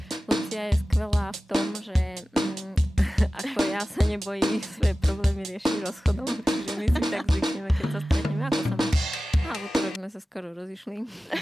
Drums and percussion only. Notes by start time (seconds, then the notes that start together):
0.10 snare, closed hi-hat
0.31 snare, closed hi-hat
0.51 closed hi-hat
0.72 kick, closed hi-hat
0.93 kick, closed hi-hat
1.13 kick, closed hi-hat
1.34 closed hi-hat
1.54 snare, closed hi-hat
1.75 closed hi-hat
1.95 kick, closed hi-hat
2.16 closed hi-hat
2.36 snare, closed hi-hat
2.57 closed hi-hat
2.77 kick, closed hi-hat
2.98 kick, closed hi-hat
3.18 kick, closed hi-hat
3.39 closed hi-hat
3.59 snare, closed hi-hat
3.80 closed hi-hat
4.00 kick, snare, closed hi-hat
4.21 closed hi-hat
4.42 snare, closed hi-hat
4.62 closed hi-hat
4.83 kick, closed hi-hat
5.04 kick, snare, closed hi-hat
5.24 kick, closed hi-hat
5.45 closed hi-hat
5.65 snare, closed hi-hat
5.85 closed hi-hat
6.06 kick, closed hi-hat
6.27 snare, closed hi-hat
6.47 snare, closed hi-hat
6.68 snare, closed hi-hat
6.88 kick, high tom
7.02 snare
7.29 kick, snare
7.42 snare
7.70 kick
7.84 mid tom
8.11 kick, snare
8.25 mid tom
8.52 snare
8.65 floor tom
8.79 snare
8.92 kick, crash
9.13 ride
9.33 kick, ride
9.54 ride
9.75 snare, ride